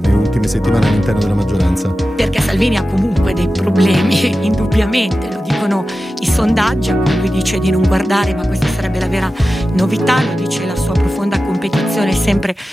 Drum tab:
HH |xxxxxxxxxxxxxxxx|xxxxxxxxxxxxxxxx|xxxxxxxxxxxxxxxx|xxxxxxxxxxxxxxxx|
SD |----o-------o---|----o-o-----o---|----o-------o---|----o-o-----o---|
BD |o-------o-o-----|o-------o-o-----|o-------o-o-----|o-------o-o-----|